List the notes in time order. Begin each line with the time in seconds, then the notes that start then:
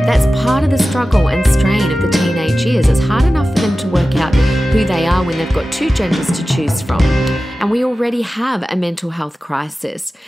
Already playing: A#2 D#5
0.14 C2 G3 C4 D#4 G4, kick, closed hi-hat
0.47 closed hi-hat
0.65 G2
0.70 C5
0.79 snare, closed hi-hat, tambourine
1.12 C2 D#5, kick, closed hi-hat
1.32 C5
1.45 C2 G3 C4 D#4 G4, kick, closed hi-hat
1.66 C5
1.79 A#4, closed hi-hat
1.98 G2
2.13 C5, snare, closed hi-hat, tambourine
2.48 A#2, closed hi-hat
2.83 C2 G3 C4 D#4 G4, kick, closed hi-hat
3.20 G5, kick, closed hi-hat
3.40 G2 F5
3.56 D#5, snare, closed hi-hat, tambourine
3.94 C2 C5, snare
4.15 snare
4.31 C2 G3 C4 D#4 C5, kick, crash
4.36 G4
4.72 kick, crash
4.93 crash
5.11 kick, crash
5.32 crash
5.50 kick, crash
5.72 crash
5.90 kick, crash
6.11 snare
6.29 high tom
6.50 mid tom
6.68 mid tom
6.89 floor tom
6.98 C2 G3 C4 D#4, kick, snare, crash
7.02 G4 C5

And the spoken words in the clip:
That's part of the struggle and strain of the teenage years. It's hard enough for them to work out who they are when they've got two genders to choose from. And we already have a mental health crisis.